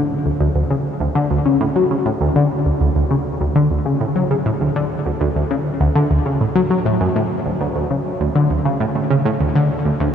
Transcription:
0.26 D2
0.40 D2
0.55 D2
0.70 C#3
1.00 D2
1.15 D3
1.31 D2
1.46 C#3
1.61 A2
1.76 F#3
1.91 C#3
2.06 A2
2.21 D2
2.36 D3
2.66 D2
2.81 D2
2.96 D2
3.10 C#3
3.41 D2
3.55 D3
3.71 D2
3.85 C#3
4.01 A2
4.16 F#3
4.31 C#3
4.46 A2
4.61 D2
4.76 D3
5.06 D2
5.21 D2
5.36 D2
5.51 C#3
5.81 D2
5.96 D3
6.11 D2
6.26 C#3
6.41 A2
6.56 F#3
6.70 F#3
6.86 A2
7.01 F#2
7.16 A2
7.46 D2
7.60 D2
7.75 D2
7.90 C#3
8.21 D2
8.35 D3
8.51 D2
8.66 C#3
8.81 A2
8.95 A2
9.10 C#3
9.25 A2
9.40 D2
9.56 D3
9.85 D2
10.00 D2

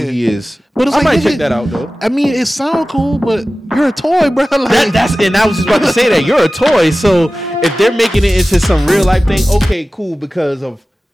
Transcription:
0.27 kick
0.76 kick, clap
1.02 low conga
1.16 low conga
1.26 kick
1.40 high conga
1.50 high conga
1.65 low conga
1.75 kick, clap
2.24 kick
2.73 kick, clap
2.98 low conga
3.12 high conga, low conga
3.22 kick
3.37 high conga
3.47 high conga
3.71 kick, clap
4.21 D#6, kick
4.70 kick, clap
4.95 low conga
5.09 low conga
5.19 kick
5.33 high conga
5.44 high conga
5.58 low conga
5.68 kick, clap
6.17 kick
6.67 kick, clap
6.91 low conga
7.06 high conga, low conga
7.16 swell
7.65 clap
8.04 clap
8.14 F1, kick, tambourine, crash, low conga
8.29 closed hi-hat, tambourine
8.39 open hi-hat, tambourine
8.53 F1, closed hi-hat, tambourine
8.63 kick, clap, tambourine
8.78 tambourine
8.87 D#3 G#3 A#3 C4 G4, open hi-hat, tambourine
9.03 F1, closed hi-hat, tambourine, low conga
9.12 kick, tambourine
9.27 D#3 G#3 A#3 C4 G4, high conga
9.37 F1, open hi-hat, tambourine, high conga
9.51 closed hi-hat, tambourine
9.62 kick, clap, tambourine

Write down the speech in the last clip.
who he is. But it's I like, might nigga- check that out though. I mean, it sound cool, but you're a toy, bro. Like, That, that's and I was just about to say that you're a toy. So if they're making it into some real life thing, okay, cool because of